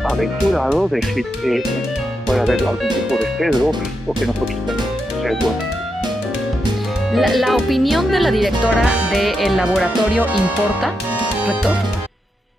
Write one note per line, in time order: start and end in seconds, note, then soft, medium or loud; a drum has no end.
0.00 0.13 D5 loud
0.08 0.39 C2 medium
0.08 0.28 F#3 medium
0.08 0.28 A#3 medium
0.08 0.28 C4 medium
0.08 0.28 D#4 medium
0.08 0.28 F#4 medium
0.08 0.73 D#5 medium
0.08 ride medium
0.28 0.69 F#3 medium
0.28 0.70 C4 medium
0.28 0.69 D#4 medium
0.28 0.70 A#4 loud
0.40 0.71 D#2 loud
0.40 snare medium
0.40 hi-hat pedal medium
0.40 ride medium
0.72 1.02 B2 medium
0.72 ride medium
1.02 1.21 G#2 medium
1.02 1.23 B4 medium
1.02 snare medium
1.02 hi-hat pedal medium
1.02 ride medium
1.22 1.37 A4 loud
1.22 muted upright bass stroke soft
1.34 1.64 A#2 medium
1.34 1.57 A#4 loud
1.34 ride medium
1.55 1.69 C5 loud
1.64 1.95 C3 medium
1.64 1.83 G#3 medium
1.64 1.83 C4 medium
1.64 1.83 C#4 medium
1.64 1.84 F4 medium
1.64 1.84 A#4 medium
1.64 1.87 C#5 loud
1.64 snare medium
1.64 hi-hat pedal medium
1.64 ride medium
1.84 2.00 D5 loud
1.84 ride medium
1.95 2.27 A#2 medium
1.95 2.43 C#3 medium
1.95 2.43 A#3 medium
1.95 2.44 C4 medium
1.95 2.43 G#4 medium
1.95 2.17 C#5 medium
1.95 ride medium
2.17 2.31 F4 medium
2.26 2.58 G#2 medium
2.26 2.47 G#4 medium
2.26 snare medium
2.26 hi-hat pedal medium
2.26 ride medium
2.46 2.58 G3 medium
2.46 2.58 A#3 medium
2.46 2.58 C#4 medium
2.46 2.59 F4 medium
2.46 2.59 A#4 medium
2.46 2.62 C5 loud
2.46 kick medium
2.46 ride medium
2.59 2.77 G2 medium
2.59 2.72 F3 medium
2.59 2.72 A#3 medium
2.59 2.73 C#4 medium
2.59 2.72 G4 medium
2.59 2.79 A#4 medium
2.59 ride medium
2.79 2.93 C#5 loud
2.79 muted upright bass stroke soft
2.90 3.09 F2 medium
2.90 3.08 G3 medium
2.90 3.08 A#3 medium
2.90 3.09 C#4 medium
2.90 3.09 F4 medium
2.90 3.09 A#4 medium
2.90 3.10 C5 loud
2.90 snare medium
2.90 hi-hat pedal medium
2.90 ride medium
3.09 3.50 E3 medium
3.09 3.51 A#3 medium
3.09 3.51 C#4 medium
3.09 3.51 A#4 medium
3.09 3.50 C#5 loud
3.09 muted upright bass stroke soft
3.09 ride medium
3.21 3.51 C2 medium
3.21 ride medium
3.52 3.83 A#1 loud
3.52 snare medium
3.52 hi-hat pedal medium
3.52 ride medium
3.72 3.83 G#3 medium
3.72 3.83 C4 medium
3.72 3.83 D#4 medium
3.72 3.84 F4 medium
3.72 3.84 G4 medium
3.72 snare medium
3.83 4.14 F1 medium
3.83 ride medium
4.15 4.45 G1 loud
4.15 snare medium
4.15 hi-hat pedal medium
4.15 ride medium
4.35 4.75 G#3 medium
4.35 4.75 C4 medium
4.35 4.76 D#4 medium
4.35 4.76 F4 medium
4.35 4.76 G4 medium
4.35 ride medium
4.47 4.77 G#1 medium
4.47 ride medium
4.66 4.81 A#4 medium
4.66 snare soft
4.76 5.07 A#1 medium
4.76 4.90 F3 medium
4.76 4.90 G#3 medium
4.76 4.90 D#4 medium
4.76 4.90 G4 loud
4.76 snare medium
4.76 hi-hat pedal medium
4.76 ride medium
4.80 5.01 C5 loud
4.99 5.14 D5 loud
4.99 ride medium
5.08 5.39 C2 medium
5.08 5.26 A#3 medium
5.08 5.26 C4 medium
5.08 5.27 D#4 medium
5.08 5.27 F#4 medium
5.08 5.27 A#4 medium
5.08 ride medium
5.12 5.31 D#5 medium
5.29 5.43 G5 loud
5.40 5.70 D#2 loud
5.40 5.57 A#3 medium
5.40 5.57 C4 medium
5.40 5.58 D#4 medium
5.40 5.58 F#4 medium
5.40 5.58 A#4 medium
5.40 5.59 F#5 loud
5.40 snare medium
5.40 hi-hat pedal medium
5.40 ride medium
5.60 5.74 E5 loud
5.60 ride medium
5.71 6.00 F2 medium
5.71 5.93 F5 loud
5.71 ride medium
5.92 6.06 F#5 loud
6.01 6.32 G#2 medium
6.01 6.22 D#5 loud
6.01 snare medium
6.01 hi-hat pedal medium
6.01 ride medium
6.22 6.62 A#3 medium
6.22 6.63 C4 medium
6.22 6.63 C#4 medium
6.22 6.63 F4 medium
6.22 6.64 G4 medium
6.22 6.36 D5 loud
6.22 ride medium
6.33 6.63 A#2 loud
6.33 6.53 C#5 medium
6.33 ride medium
6.53 6.67 F4 medium
6.53 kick medium
6.63 6.94 G#2 loud
6.63 6.88 G#4 medium
6.63 snare medium
6.63 hi-hat pedal medium
6.63 ride medium
6.82 7.24 C#3 loud
6.82 7.24 A#3 medium
6.82 7.24 C4 medium
6.82 7.24 G#4 loud
6.82 6.99 C5 loud
6.82 ride medium
6.95 7.25 G2 medium
6.95 7.16 C#5 loud
6.95 ride medium
7.15 7.25 A#3 medium
7.15 7.26 C4 medium
7.15 7.26 C#4 medium
7.15 7.26 F4 medium
7.15 7.26 G#4 medium
7.15 7.30 D#5 loud
7.25 7.56 F2 loud
7.25 7.46 C5 loud
7.25 snare medium
7.25 hi-hat pedal medium
7.25 ride medium
7.46 7.57 A#3 medium
7.46 7.57 C#4 medium
7.46 7.57 D#4 medium
7.46 7.57 F4 medium
7.46 7.58 G4 medium
7.46 7.61 G#4 loud
7.46 ride medium
7.57 7.88 D#2 loud
7.57 7.78 G4 medium
7.57 ride medium
7.80 7.92 A#3 soft
7.89 8.19 C#2 medium
7.89 8.07 A#3 medium
7.89 8.07 C#4 medium
7.89 8.08 C#4 medium
7.89 8.07 D#4 medium
7.89 8.08 F4 medium
7.89 8.08 G4 medium
7.89 snare medium
7.89 hi-hat pedal medium
7.89 ride medium
8.09 8.49 D#3 medium
8.09 8.49 A#3 medium
8.09 8.50 C#4 medium
8.09 8.38 G4 loud
8.09 8.49 G4 loud
8.20 8.30 C2 loud
8.20 snare soft
8.30 8.41 A#1 medium
8.41 8.50 G1 medium
8.41 snare medium
8.51 8.81 A#1 loud
8.51 8.81 C#3 loud
8.51 8.81 G3 loud
8.51 8.81 A#3 loud
8.51 8.82 G4 medium
8.51 8.81 C#5 loud
8.51 8.81 D#5 medium
8.51 8.81 A#5 loud
8.51 snare medium
8.51 hi-hat pedal medium
8.70 9.12 D#3 medium
8.70 8.81 A#3 medium
8.70 9.12 A#3 medium
8.70 8.81 D4 medium
8.70 9.12 D4 medium
8.70 8.82 D#4 medium
8.70 8.82 F4 medium
8.70 8.82 G4 medium
8.70 9.12 G4 medium
8.70 floor tom loud
8.82 9.13 D#2 loud
8.82 9.12 A#3 loud
8.82 9.11 D#4 loud
8.82 9.13 D#4 loud
8.82 9.11 G4 loud
8.82 9.12 A#4 loud
8.82 9.13 D5 loud
8.82 kick medium
8.82 crash medium
8.86 9.13 G5 loud
9.13 9.32 D2 loud
9.13 9.33 D4 medium
9.13 9.33 F4 medium
9.13 9.33 G4 loud
9.13 9.33 A#4 loud
9.13 9.33 F5 loud
9.13 hi-hat pedal medium
9.13 ride medium
9.32 9.74 D#3 loud
9.32 9.44 G3 medium
9.32 9.42 A#3 medium
9.32 9.74 A#3 loud
9.32 9.45 A#3 medium
9.32 9.73 D4 medium
9.32 9.45 D4 medium
9.32 9.42 D#4 medium
9.32 9.73 G4 loud
9.32 9.45 G4 medium
9.32 9.45 D#5 medium
9.32 muted upright bass stroke soft
9.32 ride medium
9.43 9.56 C2 loud
9.43 9.75 A#3 medium
9.43 9.75 D#4 medium
9.43 9.76 D#4 medium
9.43 9.75 G4 loud
9.43 9.75 A#4 loud
9.43 9.77 D5 loud
9.43 9.77 G5 loud
9.43 ride medium
9.56 9.66 A#1 medium
9.64 9.75 G1 medium
9.64 snare soft
9.74 10.06 D2 medium
9.74 9.95 D4 loud
9.74 9.95 F4 loud
9.74 9.94 G4 medium
9.74 9.94 A#4 medium
9.74 9.96 F5 loud
9.74 hi-hat pedal medium
9.74 ride medium
9.94 10.24 G3 medium
9.94 10.24 A#3 medium
9.94 10.27 C#4 loud
9.94 10.26 D#4 medium
9.94 10.25 G4 loud
9.94 10.26 A#4 medium
9.94 10.26 D#5 loud
9.94 snare loud
9.94 ride medium
10.07 10.37 D#2 medium
10.24 10.35 D#3 medium
10.24 10.96 G3 loud
10.24 10.96 A#3 loud
10.24 10.35 A#3 medium
10.24 10.97 A#3 loud
10.24 10.95 C#4 loud
10.24 10.96 D#4 loud
10.24 10.96 G4 loud
10.24 10.35 G4 medium
10.24 10.96 C#5 loud
10.28 10.35 C#4 medium
10.37 10.68 F2 loud
10.37 hi-hat pedal medium
10.37 ride medium
10.56 10.98 D#3 loud
10.56 10.98 A#3 loud
10.56 10.98 C#4 loud
10.56 10.98 G4 loud
10.56 ride medium
10.69 10.99 G2 loud
11.00 11.18 A#2 medium
11.00 11.31 C#3 loud
11.00 11.32 G3 loud
11.00 11.32 A#3 loud
11.00 11.33 G4 loud
11.00 11.33 C#5 loud
11.00 11.33 D#5 medium
11.00 11.33 A#5 loud
11.00 hi-hat pedal medium
11.00 ride medium
11.10 snare soft
11.19 muted upright bass stroke soft
11.19 snare medium
11.19 ride medium
11.31 11.61 G#2 loud
11.31 11.63 C4 loud
11.31 11.63 D#4 loud
11.31 11.63 G#4 loud
11.31 11.63 C5 loud
11.31 11.63 G5 loud
11.31 ride medium
11.62 11.92 G2 loud
11.62 11.82 D4 medium
11.62 11.82 F4 medium
11.62 11.81 G4 medium
11.62 11.81 A#4 loud
11.62 11.82 F5 loud
11.62 hi-hat pedal medium
11.62 ride medium
11.73 snare soft
11.81 11.94 G3 medium
11.81 11.94 C4 medium
11.81 11.93 C4 medium
11.81 11.93 D#4 medium
11.81 11.94 G4 medium
11.81 11.94 G#4 medium
11.81 11.93 D#5 medium
11.81 snare medium
11.92 12.07 F2 loud
11.92 12.07 C4 medium
11.92 12.07 D#4 medium
11.92 12.07 G#4 medium
11.92 12.07 G#4 loud
11.92 12.07 C5 medium
11.92 12.07 G5 loud
11.92 ride medium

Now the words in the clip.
aventurado decir que puede haber algún tipo de sesgo o que nosotros tenemos un sesgo en este ¿La, opinión de la directora del laboratorio importa, rector?